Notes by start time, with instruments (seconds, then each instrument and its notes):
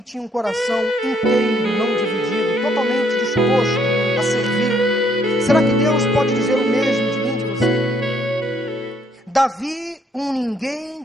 0.46 alto saxophone B4
0.99 alto saxophone A4
1.23 fm electric piano A3 D4 F#4 B4, alto saxophone A4
1.65 alto saxophone G#4
2.05 alto saxophone A4
2.31 alto saxophone A4
2.58 alto saxophone B4
3.36 fm electric piano B2 G#3 E4 F#4 B4, alto saxophone G#4
3.77 alto saxophone C#5
4.17 alto saxophone B4
4.43 alto saxophone B4
4.70 alto saxophone B4
5.23 alto saxophone A4
5.48 fm electric piano B2 A3 C#4 E4 C#5, alto saxophone A4
5.89 alto saxophone G#4
6.29 alto saxophone A4
6.56 alto saxophone A4
6.82 alto saxophone C#5
7.60 fm electric piano B2 A3 E4 F#4 C#5, alto saxophone B4
8.02 alto saxophone C#5
8.41 alto saxophone B4
8.68 alto saxophone A4